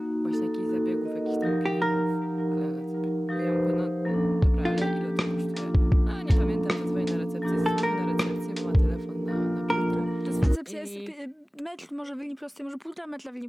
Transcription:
Already playing: A#3 D#4 F#4
0.29 A#3 D#4 A4
0.69 F#4
0.92 A#4
1.06 D#5
1.26 F#5
1.42 F3 D#4 G4
1.47 A#4
1.66 G4
1.82 A#4
3.29 F3 D#4 G4
3.33 B4
3.39 C5
4.05 F3 A#3 C#4
4.09 A4
4.14 D4
4.43 kick
4.65 F4
4.78 G4, closed hi-hat
5.19 cross-stick
5.54 F3 A#3 D4, closed hi-hat
5.58 F4
5.75 kick
5.92 kick
6.28 F3 A#3 C#4, kick, closed hi-hat
6.33 A4
6.37 D4
6.70 cross-stick
7.07 closed hi-hat
7.42 F3 A#3 D4
7.46 G4
7.53 A#4
7.66 A4
7.78 closed hi-hat
7.83 A#4
8.19 cross-stick
8.56 closed hi-hat
8.75 kick
9.28 F3 A#3 D4
9.32 F4
9.70 A#4
10.03 F3 A#3 D4
10.07 A#4
10.42 D#2 D#4 F#4, kick, shaker
10.46 A#4

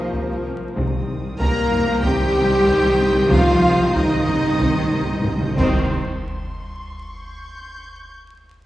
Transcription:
Already playing: C2 C3 D#3 F3 A#3 C4 D#4 A#4 D#5 G5 C#6
0.13 C3, taiko
0.46 C4
0.75 C2 C3 D#3 C4 C5 D#6, taiko
0.85 C3
0.92 C3
0.99 C3
1.06 C3
1.14 C3
1.20 C3
1.27 C3
1.34 C3
1.38 C3 A#3 A#4 A#5 G6, taiko
1.43 C3
1.50 C3
1.59 C3
1.65 C3
1.71 C3, taiko low
1.80 C3
1.87 C3
1.96 C3
2.03 C3 G3 G4 G5, taiko
2.11 C3
2.18 C3
2.25 C3
2.34 C3
2.42 C3
2.49 C3
2.57 C3
2.64 C3, taiko
2.69 C3
2.78 C3
2.85 C3
2.92 C3
2.99 C3 C4
3.08 C3
3.16 C3
3.22 C3
3.30 C3 F3 F4 F5, taiko
3.38 C3
3.53 C3
3.60 C3
3.65 C3
3.76 C3
3.83 C3
3.90 C3 D#4
3.94 C3 D#3 D#5, taiko
4.05 C3
4.14 C3
4.21 C3
4.27 C3, taiko low
4.37 C3
4.43 C3
4.51 C3
4.59 C3, taiko
4.67 C3
4.74 C3
4.82 C3
4.90 C3
4.98 C3
5.05 C3
5.13 C3
5.20 C3
5.24 C3, taiko low-mid
5.36 C3
5.41 C3, taiko mid
5.51 C3
5.56 C2 C3 D#3 C4 C5 C6, concert bass drum, taiko, crash
6.57 C#6
7.21 G6

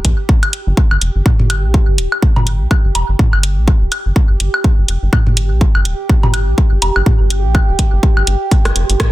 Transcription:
Already playing: G4
0.05 A#1, kick, closed hi-hat
0.29 kick
0.43 closed hi-hat, high woodblock
0.53 closed hi-hat
0.67 G1
0.77 G4, kick
0.91 G1, high woodblock
1.01 F1, closed hi-hat
1.15 G1
1.26 kick, mid tom
1.40 G1, mid tom
1.50 closed hi-hat, high woodblock
1.64 A#1
1.74 kick
1.88 G1
1.98 D1, closed hi-hat
2.12 high woodblock
2.22 kick
2.36 G1, mid tom, low woodblock
2.47 closed hi-hat
2.61 A#1
2.71 kick, high woodblock
2.85 G1
2.95 F1, closed hi-hat, low woodblock
3.09 G1
3.19 kick, mid tom
3.33 G1, high woodblock
3.43 closed hi-hat
3.57 A#1
3.68 kick
3.82 D1
3.92 closed hi-hat, high woodblock
4.06 G1
4.16 kick
4.30 G1
4.40 G1, closed hi-hat
4.54 high woodblock
4.64 kick
4.78 G1
4.88 F1, closed hi-hat
5.03 G1
5.13 kick, mid tom, high woodblock
5.27 G1, mid tom
5.37 closed hi-hat
5.51 A#1
5.61 kick
5.75 G1, high woodblock
5.85 D1, closed hi-hat
6.09 kick
6.23 G1, mid tom, low woodblock
6.34 closed hi-hat, high woodblock
6.48 A#1
6.58 kick
6.72 G1
6.82 F1, closed hi-hat, low woodblock
6.96 G1, high woodblock
7.06 kick, mid tom
7.20 G1
7.30 closed hi-hat
7.44 A#1
7.55 kick, high woodblock
7.69 D1
7.79 kick, closed hi-hat
7.93 G1
8.03 kick
8.17 G1, high woodblock
8.27 G1, closed hi-hat
8.51 kick, closed hi-hat
8.65 G1, cross-stick, closed hi-hat, high woodblock
8.76 F1, closed hi-hat
8.90 G1, closed hi-hat
9.00 kick, cross-stick, closed hi-hat, mid tom

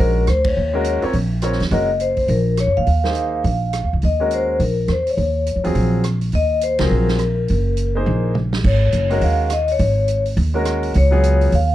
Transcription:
Already playing: G#3 C#4 F#4 A#4
0.00 A#1 A#4
0.27 D2 C5, cross-stick, closed hi-hat
0.44 C#5, kick, ride
0.57 D#2
0.73 G#3 C#4 F#4 A#4
0.84 closed hi-hat
1.02 C4 F4 A#4 C#5, muted upright bass stroke, open hi-hat
1.13 A#1, open hi-hat
1.42 C4 F4 A#4 C#5, cross-stick, closed hi-hat
1.52 snare
1.60 E2, snare, open hi-hat
1.71 F#1 G#3 C#4 F#4 A#4 D#5, open hi-hat
2.00 C5, closed hi-hat
2.17 kick, open hi-hat
2.28 A#1 A#4, open hi-hat
2.57 C#5, cross-stick, closed hi-hat
2.67 F#2
2.77 A#2 F5
2.86 D#2, open hi-hat
3.04 A#3 D#4 G#4 C5, snare
3.15 closed hi-hat
3.44 A#1, open hi-hat
3.73 cross-stick, closed hi-hat
3.84 D#2
3.93 C#2
4.02 D#2 D#5, open hi-hat
4.20 G#3 C#4 F#4 A#4
4.31 C5, closed hi-hat
4.60 A#1 A#4, open hi-hat
4.88 E2 C5, cross-stick, closed hi-hat
5.07 C#5, open hi-hat
5.17 D#2, open hi-hat
5.46 closed hi-hat
5.56 F2
5.64 E2 F#3 C4 F4 G#4, open hi-hat
5.75 A#1, open hi-hat
6.04 cross-stick, closed hi-hat
6.21 open hi-hat
6.32 D#2 D#5, open hi-hat
6.61 C5, closed hi-hat
6.79 C#2 F#3 C4 F4 G#4 A#4, snare, ride
6.91 A#1
7.08 snare
7.19 cross-stick, closed hi-hat
7.48 F#1, open hi-hat
7.77 closed hi-hat
7.95 A#3 D#4 G#4 C5
8.06 A#1, mid tom
8.35 mid tom
8.53 snare
8.64 G#1 C#5, kick, crash
8.92 F#1, closed hi-hat
9.10 G#3 C#4 F#4 A#4, open hi-hat
9.21 D#2 F5, open hi-hat
9.50 D#5, cross-stick, closed hi-hat
9.68 C#5, open hi-hat
9.79 G#1, open hi-hat
10.08 closed hi-hat
10.26 open hi-hat
10.37 D#2, open hi-hat
10.54 G#3 C#4 F#4 A#4
10.65 cross-stick, closed hi-hat
10.83 open hi-hat
10.94 C#2 C#5, open hi-hat
11.11 F#3 B3 F4 G#4
11.24 closed hi-hat
11.41 open hi-hat
11.52 D#2 F5, open hi-hat

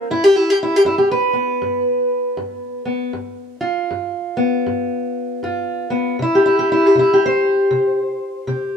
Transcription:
0.10 G2 E4
0.24 G4
0.36 E4
0.50 G4
0.63 E4
0.76 G4
0.85 G2 E4
0.98 G4
1.11 B4
1.33 B3
1.62 G2
2.37 G2
2.85 B3
3.13 G2
3.61 F4
3.91 G2
4.37 B3
4.66 G2
5.43 G2 F4
5.90 B3
6.19 C3 E4
6.35 G4
6.46 E4
6.59 G4
6.72 E4
6.86 G4
6.95 C3
6.99 E4
7.14 G4
7.26 C5
7.71 C3
8.47 C3 G4

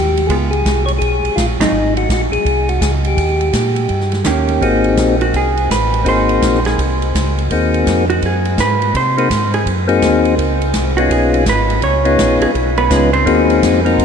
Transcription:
Already playing: D#2 G4
0.17 ride
0.27 C#2 G#3 G#4, kick, ride
0.31 B3 F4
0.51 G#4, ride
0.65 C2, kick, snare, hi-hat pedal, ride
0.86 C#5, ride
0.99 B1 G#4, kick, ride
1.23 B1, ride
1.36 A#1 F4, kick, snare, hi-hat pedal, ride
1.59 A#1 F#3 C4 D#4, snare, ride
1.72 G#1
1.97 F#4, ride
2.09 A#1 F#4, kick, snare, hi-hat pedal, ride
2.31 A#1 G#4, ride
2.45 C2, kick, ride
2.69 F#4, ride
2.81 C#2 G#4, kick, snare, hi-hat pedal, ride
3.05 G4, ride
3.17 D#2, kick, ride
3.41 ride
3.53 A#2, kick, snare, hi-hat pedal, ride
3.76 ride
3.89 G2, kick, ride
4.01 snare
4.12 snare, ride
4.24 D#2 D#3 A#3 C#4 G4, kick, snare, hi-hat pedal, ride
4.48 ride
4.61 G#1 A#3 C4 D#4 F#4 G#4, kick, ride
4.84 ride
4.97 A#1, kick, snare, hi-hat pedal, ride
5.21 F#4, ride
5.34 C2 G#4, kick, ride
5.57 ride
5.70 A1 B4, kick, snare, hi-hat pedal, ride
5.94 ride
6.04 G#1 A#3 C4 D#4 F#4 G#4, kick, ride
6.09 C5
6.29 ride
6.42 A#1, kick, snare, hi-hat pedal, ride
6.55 snare
6.65 G#4, snare, ride
6.78 C2, kick, ride
7.02 ride
7.15 C#2, kick, snare, hi-hat pedal, ride
7.38 ride
7.50 D#2 A#3 C4 D#4 F#4 G#4, kick, ride
7.74 ride
7.86 F2, kick, snare, hi-hat pedal, ride
8.10 F#4, ride
8.22 F#2 G#4, kick, ride
8.45 ride
8.58 G#2 B4, kick, snare, hi-hat pedal, ride
8.82 ride
8.94 C3 C5, kick, ride
9.17 A#3 C4 D#4 F#4 G#4, ride
9.30 G#2, kick, snare, hi-hat pedal, ride
9.54 G#4, ride
9.66 F#2, kick, ride
9.87 A#3 C4 D#4 F#4 G#4, ride
10.02 D#2, kick, snare, hi-hat pedal, ride
10.25 ride
10.38 C#2, kick, ride
10.62 ride
10.74 C2, kick, snare, hi-hat pedal, ride
10.97 B3 C#4 D#4 F4 F#4 G#4, ride
11.11 B1 G#4, kick, ride
11.34 ride
11.46 G#1 B4, kick, snare, hi-hat pedal, ride
11.70 ride
11.82 C#2 C#5, kick, ride
12.05 B3 C#4 D#4 F4 G#4, ride
12.18 A#1, kick, snare, hi-hat pedal, ride
12.40 A#1 G#4, ride
12.54 B1, kick, ride
12.77 B3 B4, ride
12.90 C#2 G#3 B3 C#4 D#4 F4 G#4 B4, kick, snare, hi-hat pedal, ride
13.13 C4 C5, ride
13.26 D#2 A#3 C4 D#4 F#4 G#4, kick, ride
13.50 ride
13.62 F2, kick, snare, hi-hat pedal, ride
13.85 A#3 C4 D#4 F#4 A#4, ride
13.98 F#2, kick, ride

